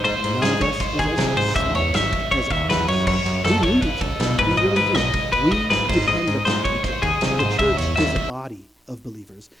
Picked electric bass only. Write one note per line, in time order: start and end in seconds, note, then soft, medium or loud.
0.05 0.12 G#2 loud
0.24 0.39 G#2 loud
0.43 0.57 G#2 medium
0.99 1.07 D#2 loud
1.18 1.33 C3 loud
1.37 1.52 G#2 loud
1.56 1.75 C#2 loud
1.75 1.90 E2 loud
1.93 2.08 G#1 loud
2.51 2.68 D#2 medium
2.69 2.86 E2 medium
2.89 3.05 F#2 medium
3.07 3.14 F#2 loud
3.25 3.40 F#2 medium
3.44 3.59 F#2 medium
4.01 4.08 C#2 loud
4.20 4.35 B2 medium
4.39 4.54 G#2 medium
4.57 4.72 G#2 medium
4.76 4.91 G#2 loud
4.95 5.10 B1 loud
5.71 5.86 G#2 medium
5.90 6.05 G#2 loud
6.08 6.16 G#2 loud
6.27 6.42 G#2 loud
6.46 6.61 G#2 medium
7.02 7.10 D#2 loud
7.22 7.37 C3 loud
7.40 7.55 G#2 medium
7.59 7.78 C#2 loud
7.78 7.93 E2 loud
7.97 8.12 D#2 medium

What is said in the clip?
none of us is as smart as all of us. We need each other. We really do. We depend upon each other. The church is a body of believers.